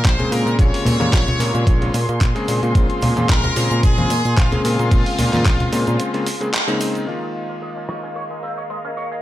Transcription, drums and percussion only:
0.05 kick, clap, closed hi-hat, cabasa
0.19 closed hi-hat, low conga
0.32 open hi-hat, cabasa
0.47 closed hi-hat, cabasa
0.59 kick, closed hi-hat, cabasa
0.74 open hi-hat
0.86 open hi-hat, low conga, cabasa
1.01 clap, closed hi-hat, high conga, cabasa
1.13 kick, clap, closed hi-hat, cabasa
1.28 closed hi-hat, low conga
1.40 open hi-hat, cabasa
1.55 closed hi-hat, cabasa
1.67 kick, closed hi-hat, cabasa
1.82 closed hi-hat
1.94 open hi-hat, cabasa
2.09 closed hi-hat, cabasa
2.21 kick, clap, closed hi-hat, cabasa
2.36 closed hi-hat
2.48 open hi-hat, cabasa
2.63 closed hi-hat, cabasa
2.75 kick, closed hi-hat, cabasa
2.90 closed hi-hat
3.02 open hi-hat, low conga, cabasa
3.17 closed hi-hat, high conga, cabasa
3.29 kick, clap, closed hi-hat, cabasa
3.44 closed hi-hat, low conga
3.56 open hi-hat, cabasa
3.71 closed hi-hat, cabasa
3.83 kick, closed hi-hat, cabasa
3.98 closed hi-hat, high conga
4.10 open hi-hat, cabasa
4.25 closed hi-hat, cabasa
4.37 kick, clap, closed hi-hat, cabasa
4.52 closed hi-hat, low conga
4.65 open hi-hat, cabasa
4.79 closed hi-hat, cabasa
4.91 kick, closed hi-hat, cabasa
5.06 open hi-hat
5.19 open hi-hat, low conga, cabasa
5.33 clap, closed hi-hat, high conga, cabasa
5.45 kick, clap, closed hi-hat, cabasa
5.60 closed hi-hat, low conga
5.73 open hi-hat, cabasa
5.87 closed hi-hat, cabasa
6.00 closed hi-hat, cabasa
6.14 closed hi-hat
6.26 open hi-hat, cabasa
6.41 closed hi-hat, cabasa
6.54 clap, closed hi-hat, cabasa
6.68 closed hi-hat
6.80 open hi-hat, cabasa
6.95 closed hi-hat, cabasa
7.08 closed hi-hat
7.22 closed hi-hat
7.35 tambourine
7.49 closed hi-hat, tambourine
7.62 closed hi-hat, tambourine
7.76 closed hi-hat
7.89 cross-stick, closed hi-hat, tambourine
8.03 closed hi-hat, tambourine
8.16 closed hi-hat, tambourine
8.30 closed hi-hat
8.43 closed hi-hat, tambourine
8.58 closed hi-hat, tambourine
8.70 closed hi-hat, tambourine
8.85 closed hi-hat
8.97 closed hi-hat, tambourine
9.12 closed hi-hat, tambourine

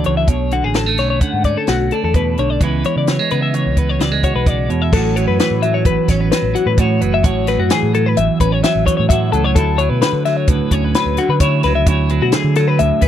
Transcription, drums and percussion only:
0.04 closed hi-hat
0.28 kick, closed hi-hat
0.51 closed hi-hat
0.74 snare, closed hi-hat
0.97 snare, closed hi-hat
1.21 kick, closed hi-hat
1.44 kick, closed hi-hat
1.67 snare, closed hi-hat
1.91 closed hi-hat
2.14 kick, closed hi-hat
2.38 closed hi-hat
2.61 kick, closed hi-hat
2.84 closed hi-hat
3.07 snare, closed hi-hat
3.30 closed hi-hat
3.54 closed hi-hat
3.77 kick, closed hi-hat
4.00 snare, closed hi-hat
4.23 kick, closed hi-hat
4.46 kick, closed hi-hat
4.70 closed hi-hat
4.93 kick, crash
5.17 closed hi-hat
5.39 snare, closed hi-hat
5.62 closed hi-hat
5.85 kick, closed hi-hat
6.08 kick, snare, closed hi-hat
6.32 snare, closed hi-hat
6.55 closed hi-hat
6.78 kick, closed hi-hat
7.01 closed hi-hat
7.24 kick, closed hi-hat
7.47 snare, closed hi-hat
7.70 snare, closed hi-hat
7.94 closed hi-hat
8.17 closed hi-hat
8.40 kick, closed hi-hat
8.63 snare, closed hi-hat
8.87 kick, closed hi-hat
9.10 kick, closed hi-hat
9.33 closed hi-hat
9.56 kick, closed hi-hat
9.79 closed hi-hat
10.02 snare, closed hi-hat
10.25 snare, closed hi-hat
10.47 kick, closed hi-hat
10.71 kick, closed hi-hat
10.94 snare, closed hi-hat
11.17 closed hi-hat
11.40 kick, closed hi-hat
11.63 snare, closed hi-hat
11.87 kick, closed hi-hat
12.09 closed hi-hat
12.32 snare, closed hi-hat
12.55 snare, closed hi-hat
12.79 closed hi-hat
13.01 kick, closed hi-hat

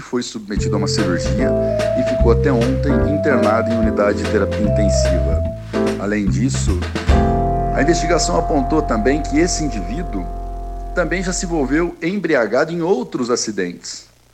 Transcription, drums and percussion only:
0.57 brush sweep, kick
0.97 snare, hi-hat pedal
1.25 snare
1.39 brush sweep, kick
1.79 snare, hi-hat pedal
2.07 snare
2.20 brush sweep, kick
2.61 snare, hi-hat pedal
3.02 brush sweep, kick
3.42 snare, hi-hat pedal
3.70 snare
3.83 brush sweep, kick
4.24 snare, hi-hat pedal
4.51 snare
4.65 brush sweep, kick
5.05 snare, hi-hat pedal
5.46 brush sweep, kick
5.73 snare
5.86 snare, hi-hat pedal
6.27 brush sweep, kick
6.54 snare
6.68 hi-hat pedal
6.82 snare
6.95 snare
7.09 kick, snare, splash

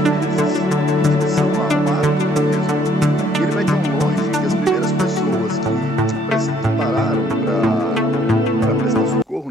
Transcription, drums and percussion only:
0.05 cabasa
0.22 cabasa
0.38 cabasa
0.55 cabasa
0.71 cabasa
0.88 cabasa
1.04 cabasa
1.21 cabasa
1.37 cabasa
1.54 high conga, cabasa
1.70 cabasa
1.87 cabasa
2.03 cabasa
2.20 cabasa
2.36 cabasa
2.52 cabasa
2.69 cabasa
2.85 cabasa
3.02 cabasa
3.18 high conga, cabasa
3.35 cabasa
3.51 cabasa
3.67 cabasa
3.84 cabasa
4.00 cabasa
4.17 high conga, cabasa
4.33 cabasa
4.50 high conga, cabasa
4.66 cabasa
4.83 cabasa
5.00 cabasa
5.16 cabasa
5.32 cabasa
5.49 high conga, cabasa
5.65 cabasa
5.82 cabasa
5.98 cabasa
6.15 cabasa
6.31 cabasa
6.48 high conga, cabasa
6.64 cabasa
6.81 cabasa
6.97 cabasa
7.13 cabasa
7.30 cabasa
7.47 high conga, cabasa
7.63 cabasa
7.80 cabasa
7.96 cabasa
8.13 cabasa
8.29 cabasa
8.46 high conga, cabasa
8.62 cabasa
8.79 cabasa
8.95 cabasa
9.12 cabasa

